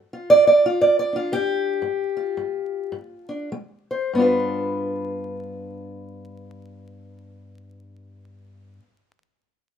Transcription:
steel-string acoustic guitar
Already playing: G2
0.13 F4
0.30 G2 D5
0.47 D5
0.66 F4
0.81 G2 D5
0.99 D5
1.13 D4 F4
1.32 G2 G4
1.82 G2
2.17 F4
2.37 G2
2.92 G2
3.29 D4
3.52 G#3
3.91 C5
4.13 G2 B3
4.18 D4 F4
4.22 B4

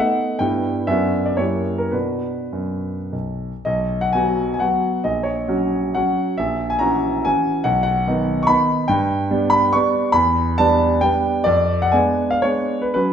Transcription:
grand piano
Already playing: F#5
0.00 A3 B3 D#4
0.39 G2 G3 B3 E4 G5
0.87 F#2 B3 D4 F#4 E5
1.26 D5
1.37 F#2 A#3 E4 G4 C#5
1.78 A#4
1.91 B2 D4 F#4 B4
2.53 F#2
3.13 B1
3.65 B1 D#5
4.01 F#5
4.13 F#3 B3 F#4 G#5
4.54 G#5
4.60 F#3 B3 F#4 F#5
5.04 A#1 D#5
5.23 C#5
5.48 F#3 C#4 F#4
5.95 F#3 C#4 F#4 F#5
6.38 A#1 E5
6.70 G#5
6.79 E3 C#4 F#4 A#5
7.25 E3 C#4 F#4 G#5
7.64 B1 F#5
7.83 F#5
8.07 D#3 B3 D#4
8.43 C#6
8.47 D#3 B3 D#4 B5
8.88 G2 G5
9.31 G3 B3 D4
9.50 B5
9.73 G3 B3 D4 C#6
10.12 E2 B5
10.58 G3 B3 D4 A5
11.01 G3 B3 D4 G5
11.44 F2 D5
11.82 F#5
11.92 G#3 B3 D4 G#5
12.31 F5
12.42 G#3 B3 D4 C#5
12.82 B4
12.94 F#3 C#4 B4

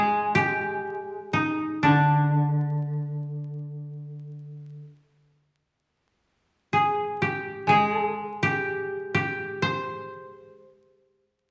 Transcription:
koto
Already playing: G#3 G#4
0.35 G4
1.33 D#4
1.83 D3 D4
6.73 G#4
7.22 G4
7.67 G#3 G#4
8.43 G4
9.14 G4
9.62 C5

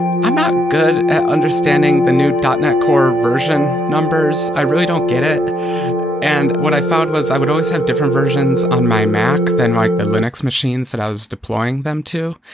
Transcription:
ambient pad
Already playing: F3 F4 A4 A#4 G5
0.87 A4
1.27 D5
5.66 A#4

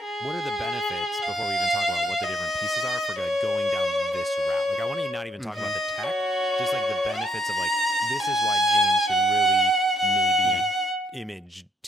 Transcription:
violin
0.00 G#4
1.23 F5
2.23 D#5
3.19 C#5
4.14 C#5
5.55 D#5
6.03 F#4 C#5
7.22 A#5
8.20 G#5
9.09 F#5
9.99 F#5

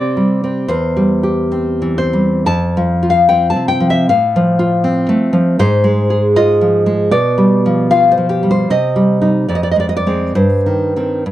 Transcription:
nylon-string guitar
Already playing: C3 G3 C4 G4 D5
0.17 G3
0.44 C4
0.68 E2 C5
0.97 G3
1.23 G4
1.52 C4
1.82 E3
1.98 C5
2.13 G3
2.46 F2 A5
2.77 F3
3.03 F4
3.10 F5
3.29 C4 G5
3.50 A5
3.56 C3
3.68 G5
3.80 F3
3.90 E5
4.09 A2 F5
4.36 F3
4.59 F4
4.84 C4
5.09 A3
5.33 F3
5.59 G#2 C5
5.84 G#3
6.10 G#4
6.36 F4 D#5
6.61 F3
6.86 G#3
7.11 B2 D5
7.38 G3
7.66 F3
7.91 F4 F5
8.12 C5
8.18 F3
8.29 G4
8.43 G3
8.51 C5
8.70 C3 D#5
8.96 G3
9.21 G3 D#4
9.48 F2 D5
9.55 D#5
9.63 D5
9.71 D#5
9.76 G#3 D5
9.89 D#5
9.97 D5
10.06 G#3 C4
10.35 G2 C5
10.66 D#3
10.96 D#3 C4
11.26 G2

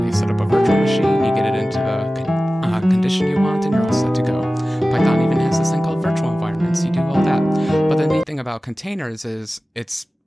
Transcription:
nylon-string guitar
Already playing: A#2 F3 D4 F4
0.12 G#2
0.49 A#2 G4
0.66 C3 G3 D4 E4 A4
1.03 G4
1.20 C3
1.57 A4
1.74 C3
2.27 E3
2.66 F3
2.82 F#3
3.20 A4
3.36 G3
3.72 A3
3.89 B2 B3 D#4 G4
4.27 D#4
4.43 B2
4.82 G4
4.97 E3 G3 D4 E4 A4
5.36 G4
5.51 E3
5.90 D4
6.05 E3
6.60 F3
6.96 E3
7.14 D#3 G3 C4 F4 G4
7.68 D#3 A#4
8.10 C5

